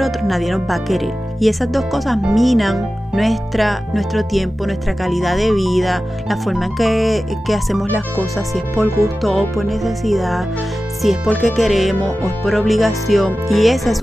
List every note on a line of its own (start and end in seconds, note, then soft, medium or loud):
0.00 0.25 D2 loud
0.00 0.29 F3 medium
0.00 0.30 C4 medium
0.00 0.30 E4 medium
0.00 0.43 F4 medium
0.00 0.43 C5 medium
0.00 0.42 D5 medium
0.00 0.42 F5 loud
0.31 0.72 A1 medium
0.45 0.74 F4 medium
0.45 0.73 C5 medium
0.45 0.73 D5 medium
0.45 0.73 F5 medium
0.75 1.44 A1 loud
0.75 0.90 D4 medium
0.75 0.90 F4 medium
0.75 0.89 A4 medium
0.75 0.90 D5 medium
0.90 1.04 E4 medium
0.90 1.32 A4 medium
0.90 1.32 C5 medium
0.90 1.32 E5 loud
1.04 1.25 A3 medium
1.04 1.25 C4 medium
1.04 1.25 E4 medium
1.49 1.91 E2 medium
1.65 1.78 A3 soft
1.65 1.78 C4 soft
1.65 1.78 E4 medium
1.79 1.94 E4 medium
1.79 1.94 A4 medium
1.79 1.94 C5 medium
1.79 1.94 E5 loud
1.93 2.63 D2 medium
1.93 2.22 G4 medium
1.93 2.22 G5 medium
2.22 3.39 E3 medium
2.22 2.66 F3 medium
2.22 2.66 C4 medium
2.22 2.65 A4 medium
2.22 2.66 D5 medium
2.22 2.66 F5 medium
2.22 2.65 A5 loud
2.63 2.66 E5 medium
2.67 3.10 A1 medium
2.67 2.81 F3 soft
2.67 2.82 C4 soft
2.67 2.82 E4 medium
2.67 2.83 F4 medium
2.67 2.83 C5 medium
2.67 2.83 D5 medium
2.67 2.83 F5 medium
2.83 3.11 G4 medium
2.83 3.11 G5 medium
3.13 3.82 A1 loud
3.13 3.55 A4 medium
3.13 3.55 D5 medium
3.13 3.41 F5 medium
3.13 3.55 A5 loud
3.58 3.73 E4 medium
3.58 3.73 A4 medium
3.58 3.73 C5 medium
3.58 3.73 E5 medium
3.74 4.01 G4 medium
3.74 4.01 G5 medium
3.87 4.29 E2 medium
3.87 4.07 A3 medium
3.87 4.08 C4 soft
3.87 4.08 E4 medium
4.03 4.45 A4 medium
4.03 4.45 C5 medium
4.03 4.45 E5 medium
4.03 4.45 A5 medium
4.32 5.01 D2 loud
4.61 5.04 F3 medium
4.61 5.05 C4 medium
4.61 5.05 E4 medium
5.06 5.48 D2 medium
5.06 5.21 B5 loud
5.21 5.34 F3 soft
5.21 5.35 C4 soft
5.21 5.35 E4 medium
5.21 5.31 C6 loud
5.31 5.41 B5 medium
5.40 5.51 C6 medium
5.50 6.20 A1 loud
5.50 5.65 D6 loud
5.66 5.80 B5 loud
5.81 6.24 A3 medium
5.81 6.25 C4 medium
5.81 6.25 E4 medium
5.81 5.96 A5 medium
5.97 6.11 C5 medium
6.10 6.25 E5 medium
6.26 6.67 A2 loud
6.26 6.39 A3 medium
6.26 6.39 C4 soft
6.26 6.40 E4 medium
6.26 6.41 A5 loud
6.41 6.55 G5 medium
6.55 6.70 B5 loud
6.70 7.39 D2 loud
6.70 6.85 C6 loud
6.86 7.00 D6 loud
7.01 7.15 C6 medium
7.15 7.35 F3 medium
7.15 7.35 C4 medium
7.15 7.36 E4 medium
7.15 7.30 E5 medium
7.30 7.44 A5 medium
7.44 7.86 A1 medium
7.44 7.59 C6 loud
7.59 7.74 B5 medium
7.74 7.83 D6 loud
7.89 8.58 A1 medium
7.89 7.96 D5 loud
8.04 8.60 E4 medium
8.04 8.60 A4 medium
8.04 8.59 C5 loud
8.34 8.58 A3 medium
8.34 8.58 A4 medium
8.34 8.58 C5 medium
8.63 9.05 C2 medium
8.63 8.88 A3 medium
8.63 9.19 E4 medium
8.63 8.88 A4 medium
8.63 9.19 A4 medium
8.63 8.88 C5 medium
8.63 9.05 C5 loud
8.92 9.05 E3 loud
8.92 9.05 E4 loud
8.92 9.05 E5 loud
9.07 9.77 D2 loud
9.07 9.32 A3 medium
9.07 9.17 G4 medium
9.07 9.32 A4 medium
9.07 9.32 C5 medium
9.25 9.80 C4 medium
9.25 9.79 F4 medium
9.25 9.52 A4 medium
9.37 9.62 F3 medium
9.37 9.62 F4 medium
9.37 9.62 F5 medium
9.66 9.79 A3 medium
9.66 9.79 A4 medium
9.66 9.79 C5 medium
9.81 10.09 A1 medium
9.81 10.06 F3 medium
9.81 10.06 F4 medium
9.81 10.06 F5 medium
10.11 10.25 G1 medium
10.11 10.36 A3 medium
10.11 10.36 A4 medium
10.11 10.36 C5 medium
10.26 10.95 A1 loud
10.42 10.66 E3 medium
10.42 10.66 E4 loud
10.42 10.66 E5 loud
10.56 11.12 C4 medium
10.56 10.71 E4 medium
10.56 10.63 A4 loud
10.71 10.96 A3 medium
10.71 11.00 E4 medium
10.71 10.96 A4 medium
10.71 11.00 A4 medium
10.71 10.99 C5 loud
10.71 10.96 C5 medium
11.00 11.42 E2 medium
11.00 11.25 A3 medium
11.00 11.56 E4 medium
11.00 11.25 A4 medium
11.00 11.30 A4 medium
11.00 11.28 C5 loud
11.00 11.25 C5 medium
11.30 11.42 E3 loud
11.30 11.43 E4 medium
11.30 11.60 A4 medium
11.30 11.58 D5 loud
11.30 11.43 E5 medium
11.45 12.13 D2 loud
11.45 11.69 A3 medium
11.45 11.69 A4 medium
11.45 11.69 C5 medium
11.59 11.89 F4 medium
11.59 12.16 A4 medium
11.59 11.87 C5 loud
11.75 11.99 F3 medium
11.75 11.99 F4 medium
11.75 12.00 F5 medium
11.89 12.19 F4 medium
11.89 12.17 B4 loud
12.04 12.17 A3 medium
12.04 12.17 A4 medium
12.04 12.17 C5 medium
12.18 12.46 A1 loud
12.18 12.43 F3 medium
12.18 12.75 C4 medium
12.18 12.43 F4 medium
12.18 12.75 F4 medium
12.18 12.60 A4 loud
12.18 12.43 F5 medium
12.48 12.62 G1 medium
12.48 12.73 A3 medium
12.48 12.73 A4 medium
12.48 12.73 C5 medium
12.63 13.32 A1 loud
12.63 12.78 D5 loud
12.78 13.02 E3 medium
12.78 13.03 E4 medium
12.78 13.34 E4 medium
12.78 13.34 A4 medium
12.78 13.34 C5 loud
12.78 13.03 E5 loud
12.92 13.26 C3 medium
13.08 13.33 A3 medium
13.08 13.33 A4 medium
13.08 13.33 C5 medium
13.37 13.79 E2 medium
13.37 13.62 A3 medium
13.37 13.93 E4 medium
13.37 13.62 A4 medium
13.37 13.93 A4 medium
13.37 13.79 C5 loud
13.37 13.62 C5 medium
13.52 13.68 E3 medium
13.67 13.79 E3 medium
13.67 13.79 E4 medium
13.67 13.80 E5 medium
13.81 14.00 D2 loud
13.81 14.00 E3 medium
13.81 14.00 A3 medium
13.81 13.97 G4 medium
13.81 14.00 A4 medium
13.81 14.00 C5 medium